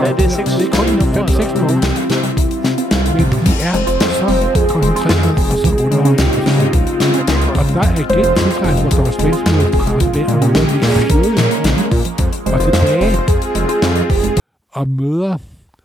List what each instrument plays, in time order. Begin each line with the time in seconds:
Already playing: detuned saw bass C3, analog synth pad E3 G3 C4, analog synth lead A#4
0.05 synth arpeggio sound G3, closed hi-hat
0.19 detuned saw bass C2, synth arpeggio sound E3, analog synth lead G4, kick, closed hi-hat
0.33 closed hi-hat
0.46 detuned saw bass C3, synth arpeggio sound G3, closed hi-hat
0.60 synth arpeggio sound E4, closed hi-hat
0.73 detuned saw bass C2, synth arpeggio sound E4, analog synth lead F4, snare, closed hi-hat
0.87 analog synth lead E4, closed hi-hat
1.00 detuned saw bass C3, synth arpeggio sound C4, kick, closed hi-hat
1.14 synth arpeggio sound G3, closed hi-hat
1.28 detuned saw bass C2, synth arpeggio sound E3, analog synth lead G4, kick, closed hi-hat
1.42 closed hi-hat
1.55 detuned saw bass C3, synth arpeggio sound G3, closed hi-hat
1.69 detuned saw bass C3, synth arpeggio sound E4, closed hi-hat
1.82 detuned saw bass C2, synth arpeggio sound E4, analog synth lead G4, snare, closed hi-hat
1.96 analog synth lead F4, closed hi-hat
2.10 detuned saw bass C3, synth arpeggio sound C4, analog synth lead E4, snare, closed hi-hat
2.23 synth arpeggio sound G3, closed hi-hat
2.37 detuned saw bass C2, synth arpeggio sound E3, kick, closed hi-hat, swell
2.51 closed hi-hat
2.64 detuned saw bass C3, synth arpeggio sound C4, snare, closed hi-hat
2.78 synth arpeggio sound C4, closed hi-hat
2.91 detuned saw bass C2, synth arpeggio sound G3, snare, closed hi-hat
3.06 closed hi-hat
3.19 detuned saw bass C3, synth arpeggio sound G3, kick, closed hi-hat, high tom
3.32 synth arpeggio sound G4, closed hi-hat, mid tom
3.46 detuned saw bass F2, synth arpeggio sound F3, analog synth pad F3 G#3 C4, kick, closed hi-hat, crash
3.60 closed hi-hat
3.73 detuned saw bass F1, synth arpeggio sound G#3, analog synth lead C5, digital synth lead C5, closed hi-hat
3.87 detuned saw bass F1, synth arpeggio sound F4, closed hi-hat
4.00 detuned saw bass F2, synth arpeggio sound F4, snare, closed hi-hat
4.14 closed hi-hat
4.28 detuned saw bass F1, synth arpeggio sound C4, open hi-hat
4.41 synth arpeggio sound G#3, closed hi-hat
4.55 detuned saw bass F2, synth arpeggio sound F3, digital synth lead G#4, analog synth lead G#4, kick, closed hi-hat
4.69 closed hi-hat
4.82 detuned saw bass F1, synth arpeggio sound G#3, closed hi-hat
4.96 synth arpeggio sound F4, closed hi-hat
5.09 detuned saw bass F2, synth arpeggio sound F4, snare, closed hi-hat
5.23 closed hi-hat
5.37 detuned saw bass F1, synth arpeggio sound C4, digital synth lead G#4, analog synth lead G#4, kick, open hi-hat
5.50 synth arpeggio sound G#3, closed hi-hat
5.64 detuned saw bass C#2, analog synth pad C#3 C4 D#4 F4, synth arpeggio sound F3, kick, closed hi-hat
5.78 closed hi-hat
5.91 detuned saw bass C#3, synth arpeggio sound G#3, closed hi-hat
6.05 detuned saw bass C#3, synth arpeggio sound C#4, closed hi-hat
6.18 detuned saw bass C#2, synth arpeggio sound C#4, digital synth lead G4, analog synth lead G4, snare, closed hi-hat
6.33 closed hi-hat
6.46 detuned saw bass C#3, synth arpeggio sound C4, snare, open hi-hat
6.59 synth arpeggio sound G#3, closed hi-hat
6.73 detuned saw bass C#2, synth arpeggio sound F3, digital synth lead F4, analog synth lead F4, kick, closed hi-hat
6.87 closed hi-hat
7.00 detuned saw bass C#3, synth arpeggio sound G#3, snare, closed hi-hat
7.14 synth arpeggio sound C#4, closed hi-hat
7.27 detuned saw bass C#2, synth arpeggio sound C#4, snare, closed hi-hat
7.42 closed hi-hat
7.55 detuned saw bass C#3, synth arpeggio sound C4, kick, open hi-hat
7.69 synth arpeggio sound G#3, closed hi-hat
7.82 detuned saw bass F2, synth arpeggio sound F3, kick, closed hi-hat
7.96 closed hi-hat
8.10 detuned saw bass F1, synth arpeggio sound G#3, digital synth lead C5, analog synth lead C5, closed hi-hat
8.23 detuned saw bass F1, synth arpeggio sound F4, closed hi-hat
8.37 detuned saw bass F2, synth arpeggio sound F4, snare, closed hi-hat
8.51 closed hi-hat
8.64 detuned saw bass F1, synth arpeggio sound C4, open hi-hat
8.77 synth arpeggio sound G#3, closed hi-hat
8.91 detuned saw bass F2, synth arpeggio sound F3, digital synth lead G#4, analog synth lead G#4, kick, closed hi-hat
9.05 closed hi-hat
9.19 detuned saw bass F1, synth arpeggio sound G#3, closed hi-hat
9.32 synth arpeggio sound F4, closed hi-hat
9.46 detuned saw bass F2, synth arpeggio sound F4, snare, closed hi-hat
9.60 closed hi-hat
9.72 detuned saw bass F1, synth arpeggio sound C4, digital synth lead G#4, analog synth lead G#4, kick, open hi-hat
9.87 synth arpeggio sound G#3, closed hi-hat
10.00 detuned saw bass A#1, synth arpeggio sound F3, analog synth pad A#3 C#4, analog synth lead F4, digital synth lead F4, kick, closed hi-hat
10.14 closed hi-hat
10.28 detuned saw bass A#2, synth arpeggio sound G#3, closed hi-hat
10.41 detuned saw bass A#2, synth arpeggio sound C#4, digital synth lead G4, analog synth lead G4, closed hi-hat
10.55 detuned saw bass A#1, synth arpeggio sound C#4, snare, closed hi-hat
10.69 closed hi-hat
10.82 detuned saw bass A#2, synth arpeggio sound A#3, analog synth lead G#4, digital synth lead G#4, snare, open hi-hat
10.96 synth arpeggio sound G#3, closed hi-hat
11.10 detuned saw bass A#1, synth arpeggio sound F3, analog synth lead A#4, digital synth lead A#4, kick, closed hi-hat
11.23 closed hi-hat
11.37 detuned saw bass A#2, synth arpeggio sound F3, snare, closed hi-hat
11.51 synth arpeggio sound A#3, closed hi-hat
11.64 detuned saw bass A#1, synth arpeggio sound C#4, snare, closed hi-hat
11.78 synth arpeggio sound G#3, closed hi-hat
11.91 detuned saw bass A#2, synth arpeggio sound F4, kick, open hi-hat
12.05 synth arpeggio sound F3, closed hi-hat
12.18 detuned saw bass F2, synth arpeggio sound F3, analog synth pad G#3 C4 F4, kick, closed hi-hat
12.33 closed hi-hat
12.46 detuned saw bass F1, synth arpeggio sound G#3, analog synth lead C5, digital synth lead C5, closed hi-hat
12.60 detuned saw bass F1, synth arpeggio sound F4, closed hi-hat
12.73 detuned saw bass F2, synth arpeggio sound F4, snare, closed hi-hat
12.86 closed hi-hat
13.01 detuned saw bass F1, synth arpeggio sound C4, open hi-hat
13.14 synth arpeggio sound G#3, closed hi-hat
13.28 detuned saw bass F2, synth arpeggio sound F3, analog synth lead G#4, digital synth lead G#4, kick, closed hi-hat
13.42 closed hi-hat
13.55 detuned saw bass F1, synth arpeggio sound G#3, closed hi-hat
13.69 synth arpeggio sound F4, closed hi-hat
13.82 detuned saw bass F2, synth arpeggio sound F4, snare, closed hi-hat
13.96 closed hi-hat
14.10 detuned saw bass F1, synth arpeggio sound C4, analog synth lead G#4, digital synth lead G#4, kick, open hi-hat
14.23 synth arpeggio sound G#3, closed hi-hat
14.37 analog synth pad C#3 D#4, kick, closed hi-hat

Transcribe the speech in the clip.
hvad er det, Ja, 6, det er kun 10 numre? 5-6 numre. Men de er så koncentreret og så underholdende og så gode. Ja, det er godt. Og der er igen tidsrejse, hvor Dr. Strange møder, rammer tilbage og møder Nick Fury. Mm-hmm. Og tilbage og møder